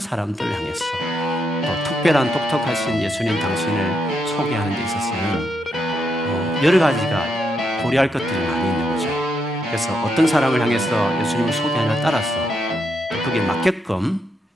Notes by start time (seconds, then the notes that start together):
0.40 A#4
0.81 B4
1.01 E2
1.62 D3 D5
2.05 D5
2.24 A#2
2.66 A2 E5
2.86 E2 E5
3.28 E2 B4
3.48 E2
4.09 D3 A4
4.71 A#2
5.12 A2
5.32 E2 A#4
5.66 A#4
5.74 E2 B4
5.93 E2
6.55 D3 D5
6.98 D5
7.18 A#2
7.39 C#5
7.59 A2 E5
7.79 E2 E5
8.20 E2 B4
8.40 E2
9.02 D3 A4
9.64 A#2
10.06 A2
10.24 D3 A#4
10.66 G2 B4
10.87 E2
11.47 D3 D5
11.90 D5
12.08 A#2
12.50 A2 E5
12.70 E2 E5
13.11 E2 B4
13.31 E2